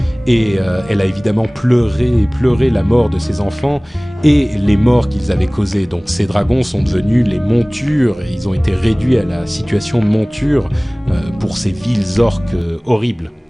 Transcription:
Already playing: C#3 G#3 A#3 F4 C5
0.00 A1 C4, kick
0.33 D3 G#3
0.37 A#1 A#3 C5, closed hi-hat
0.42 F4
0.72 A#3, closed hi-hat
1.07 D4, closed hi-hat
1.43 D4, finger snap, muted fingered electric bass stroke, closed hi-hat
1.79 D2, closed hi-hat
2.13 C#4, kick, closed hi-hat
2.48 D#2 D#3 F#3 A#3, kick, closed hi-hat
2.54 C#4 F4
2.86 closed hi-hat
3.20 D#4, closed hi-hat
3.57 finger snap, closed hi-hat
3.92 F#2 F4, closed hi-hat
4.27 C2 D#4, kick, closed hi-hat
4.60 C#3 F3, closed hi-hat
4.65 C#2 G#3 B3 C#4
4.70 D#4
5.00 B3, closed hi-hat
5.34 C#4, kick, closed hi-hat
5.71 B3, finger snap, muted fingered electric bass stroke, closed hi-hat
6.06 F2, closed hi-hat
6.41 kick, closed hi-hat
6.76 F#1 C#3 F#3, kick, closed hi-hat
6.80 G#3 A#3 D#4
6.84 D#4
7.15 closed hi-hat
7.49 closed hi-hat
7.87 C4, finger snap, closed hi-hat
8.21 A#1, closed hi-hat
8.56 E1 A#3, kick, closed hi-hat
8.91 F1 D#3 F3 A3, closed hi-hat
8.97 D#4 C5
9.30 closed hi-hat
9.64 F4, closed hi-hat
10.01 D#4, finger snap, muted fingered electric bass stroke, closed hi-hat
10.36 A1, closed hi-hat
10.70 C#4, kick, closed hi-hat
11.07 A#1 F3 G#3 A#3 C5, kick, closed hi-hat
11.12 C#5
11.43 closed hi-hat
11.77 D4, closed hi-hat
12.13 G1 F3 G3 A3 B3, finger snap, closed hi-hat
12.18 D4
12.50 F1 E4, closed hi-hat

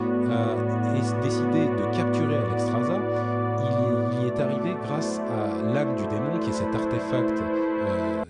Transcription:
Already playing: A2 B3 F#4 B4 D5
4.18 A3
4.75 E4 C5
5.98 B4

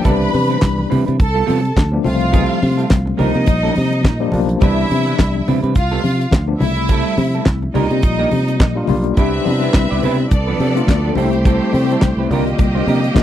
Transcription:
0.01 C2 E3 G3 C4 E4 A4 B4 A5, kick, closed hi-hat, muted conga, low conga
0.06 G3 B3 D4 B4 B5
0.33 C3, muted clean electric guitar stroke, open hi-hat, high conga
0.50 G3 C4 E4 B4, closed hi-hat
0.62 C2, kick, snare, clap, closed hi-hat, muted conga
0.78 muted clean electric guitar stroke, high conga
0.90 C3 G3 C4 E4 B4, open hi-hat, low conga
1.06 C3 G3 C4 E4 B4, closed hi-hat
1.19 C2 A4 A5, muted clean electric guitar stroke, kick, closed hi-hat
1.34 G3 B3 F4 A4
1.46 C3 G3 B3 F4 A4, open hi-hat, muted conga, high conga
1.63 muted clean electric guitar stroke, closed hi-hat
1.76 D2, muted clean electric guitar stroke, kick, snare, clap, closed hi-hat, muted conga, high conga
1.92 F3 A3 B3 D4, muted clean electric guitar stroke
2.04 C2 F3 G3 A3 C4 F4 F5, open hi-hat, high conga, low conga
2.20 muted clean electric guitar stroke, closed hi-hat
2.31 F#3 B3 D#4 G#4, kick, closed hi-hat, muted conga, low conga
2.43 G3 C4 E4 A4
2.62 C3, muted clean electric guitar stroke, open hi-hat, muted conga, high conga
2.77 G3 C4 E4 A4, closed hi-hat
2.90 C2, kick, snare, clap, closed hi-hat, muted conga
3.06 muted clean electric guitar stroke, high conga
3.17 C2 F3 G3 A#3 D4 D#4 G4 A#4 D#5, open hi-hat, muted conga, low conga
3.34 C3 A#3 D4 G4 A#4, closed hi-hat
3.46 A#1, kick, closed hi-hat
3.63 A#3 D4 G4 A#4
3.76 C3, muted clean electric guitar stroke, open hi-hat, high conga
3.92 muted clean electric guitar stroke, closed hi-hat
4.03 A#2, muted clean electric guitar stroke, kick, snare, clap, closed hi-hat, high conga
4.20 F3 G3 A#3 D4, muted clean electric guitar stroke
4.32 B1 F3 G3 A#3 D4, open hi-hat, muted conga, high conga, low conga
4.48 muted clean electric guitar stroke, closed hi-hat
4.61 C2 E3 G3 B3 C4 D4 E4 B4 E5, kick, closed hi-hat, muted conga, low conga
4.90 C3, open hi-hat, high conga
5.06 G3 C4 E4 B4, closed hi-hat
5.18 C2, muted clean electric guitar stroke, kick, snare, clap, closed hi-hat
5.35 muted clean electric guitar stroke, high conga
5.48 C3 G3 C4 E4 B4, open hi-hat, low conga
5.63 C3 G3 C4 E4 B4, closed hi-hat
5.75 C2 F4 F5, muted clean electric guitar stroke, kick, closed hi-hat
5.91 G3 B3 F4 A4
6.04 C3, muted clean electric guitar stroke, open hi-hat, muted conga, high conga
6.20 muted clean electric guitar stroke, closed hi-hat
6.31 D2, muted clean electric guitar stroke, kick, snare, clap, closed hi-hat, muted conga, high conga
6.47 F3 A3 B3 D4, muted clean electric guitar stroke
6.59 C2 G3 G#3 C4 E4 E5, open hi-hat, high conga, low conga
6.66 A3
6.76 muted clean electric guitar stroke, closed hi-hat
6.88 G3 C4 E4 A4, kick, closed hi-hat, low conga
7.17 C3, muted clean electric guitar stroke, open hi-hat, muted conga, high conga
7.33 G3 C4 E4 A4, closed hi-hat
7.46 C2, kick, snare, clap, closed hi-hat
7.62 muted clean electric guitar stroke, high conga
7.74 C2 G3 A#3 D4 D#4 F4 G4 A#4 D#5, open hi-hat, low conga
7.90 C3 A#3 D4 G4, closed hi-hat
8.02 A#1, muted clean electric guitar stroke, kick, closed hi-hat, muted conga
8.19 A#3 D4 G4 A#4
8.31 C3, open hi-hat, muted conga, high conga
8.48 muted clean electric guitar stroke, closed hi-hat
8.60 A#2, muted clean electric guitar stroke, kick, snare, clap, closed hi-hat, muted conga, high conga
8.75 G3 A#3 D4 F4, muted clean electric guitar stroke
8.88 B1 G3 A#3 D4 F4, open hi-hat, high conga, low conga
9.04 muted clean electric guitar stroke, closed hi-hat
9.17 C2 G3 B3 C4 D4 E4 G4 B4 E5, kick, closed hi-hat
9.45 C3 G3 B3 D4 D#4, open hi-hat, muted conga, high conga
9.53 E4
9.62 B3 E4 G4 B4, closed hi-hat
9.74 C2, muted clean electric guitar stroke, kick, snare, clap, closed hi-hat
9.91 C2 B3 E4 G4 D5
10.02 C3 B3 E4 G4 B4, open hi-hat, muted conga, low conga
10.18 muted clean electric guitar stroke, closed hi-hat
10.31 C2 B3 A4 D5, muted clean electric guitar stroke, kick, closed hi-hat
10.47 F3 B3 D4 B4
10.59 C3 F3 B3 D4 A4, open hi-hat, high conga
10.75 A3 B3 D4 F4, muted clean electric guitar stroke, closed hi-hat
10.87 D2, muted clean electric guitar stroke, kick, snare, clap, closed hi-hat, muted conga, high conga
11.04 F3 B3 D4 A4
11.15 C2 G3 A3 C4 D4 E4 G4 A4 C5, open hi-hat, high conga, low conga
11.24 E4
11.32 muted clean electric guitar stroke, closed hi-hat
11.44 G3 C4 E4 A4, kick, closed hi-hat, muted conga
11.73 C3 G3 A3 C4 E4, muted clean electric guitar stroke, open hi-hat, high conga
11.90 G3 C4 E4 A4, closed hi-hat
12.02 C2, kick, snare, clap, closed hi-hat
12.17 C2 G3 C4 E4 B4
12.30 C2 D3 G3 A#3 D4 F4 G4 A#4 D#5, open hi-hat, muted conga, low conga
12.47 muted clean electric guitar stroke, closed hi-hat
12.58 C2, muted clean electric guitar stroke, kick, closed hi-hat, muted conga
12.75 A#3 D4 G4 C5
12.87 C3 A#3 D4 G4 A#4, open hi-hat, high conga
13.02 muted clean electric guitar stroke, closed hi-hat
13.14 A#2 G3 A#3 D4 F4, muted clean electric guitar stroke, kick, snare, clap, closed hi-hat, muted conga, high conga

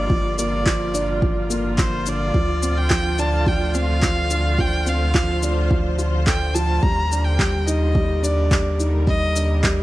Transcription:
Already playing: G1 D3 F3 G3 A#3 D4 F4 A#4 D5
0.10 F3, kick
0.38 A#3 D5, shaker
0.66 F3, kick, clap
0.94 D4, shaker
1.22 F3, kick
1.50 A#3, shaker
1.78 F3 C5, kick, clap
2.06 D4 D5, shaker
2.34 D2 F3, kick
2.63 C4, shaker
2.69 A3
2.77 G5
2.90 F3, kick, clap
3.18 D4 A5, shaker
3.46 F3 G5, kick
3.74 C4 F5, shaker
4.02 F3, kick, clap
4.30 D4, shaker
4.35 C5
4.58 F3 G5, kick
4.86 C4 F5, shaker
5.14 F3, kick, clap
5.43 D4, shaker
5.71 F3, kick
5.98 F4, shaker
6.27 A4 G5, kick, clap
6.55 F3 A5, shaker
6.83 D#2 G3 A#5, kick
7.06 G3
7.11 D4, shaker
7.24 G5
7.39 G3, kick, clap
7.66 D#4 D#5, shaker
7.95 G3, kick
7.99 A#4
8.23 D4 D5, shaker
8.51 G3, kick, clap
8.80 D#4, shaker
9.07 G3 D#5, kick
9.36 D4, shaker
9.63 G3, kick, clap

